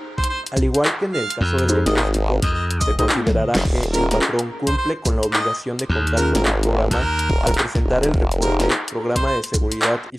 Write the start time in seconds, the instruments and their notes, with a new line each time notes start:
0.18 harmonica C5, kick
0.24 closed hi-hat
0.29 harmonica C5
0.46 closed hi-hat
0.57 kick, shaker
0.74 closed hi-hat
0.85 clap
1.13 harmonica F5
1.30 closed hi-hat
1.41 slap bass F2
1.58 closed hi-hat
1.69 tine electric piano D#4 G4 G#4 C5, shaker
1.86 wobble bass G#1, tine electric piano D#4 G4 G#4 A#4, harmonica D#5, snare, closed hi-hat
1.96 harmonica D#5, clap
2.14 closed hi-hat
2.42 slap bass F2, harmonica D#5, kick, closed hi-hat
2.53 harmonica D#5
2.71 closed hi-hat
2.81 harmonica D#5, kick, shaker
2.99 tine electric piano D#4 G4 G#4 C5, harmonica D#5, kick, closed hi-hat
3.09 clap, high tom
3.27 kick, snare, high tom
3.55 wobble bass F1, snare, closed hi-hat
3.65 wobble bass D#1, kick, crash
3.83 closed hi-hat
3.93 tine electric piano C#4 F4 G#4 A#4, harmonica A#4, shaker
4.11 tine electric piano C#4 F4 G#4 A#4, harmonica A#4, snare, closed hi-hat
4.21 clap
4.39 closed hi-hat
4.67 harmonica C5, kick, closed hi-hat
4.78 harmonica C5
5.05 kick, closed hi-hat, shaker
5.23 closed hi-hat
5.33 harmonica D#5, clap
5.79 closed hi-hat
5.89 slap bass D#2
6.07 closed hi-hat
6.17 tine electric piano C#4 F4 G#4 A#4, harmonica A#4, shaker
6.34 wobble bass G#1, tine electric piano C#4 F4 G#4 A#4, harmonica A#4, snare, closed hi-hat
6.45 clap
6.63 closed hi-hat
6.91 slap bass D#2, harmonica A#4, kick, closed hi-hat
7.19 closed hi-hat
7.29 wobble bass D#1, kick
7.47 kick, closed hi-hat
7.54 clap, closed hi-hat
7.75 kick, snare
7.86 wobble bass D#1
8.03 closed hi-hat
8.14 wobble bass F1, kick
8.31 closed hi-hat
8.42 tine electric piano D#4 G4 G#4 C5, harmonica A#4, shaker
8.59 tine electric piano D#4 G4 G#4 C5, harmonica A#4, snare, closed hi-hat
8.70 clap
8.88 closed hi-hat
9.16 harmonica C5, kick, closed hi-hat
9.27 harmonica C5
9.44 closed hi-hat
9.54 kick, shaker
9.72 closed hi-hat
9.82 clap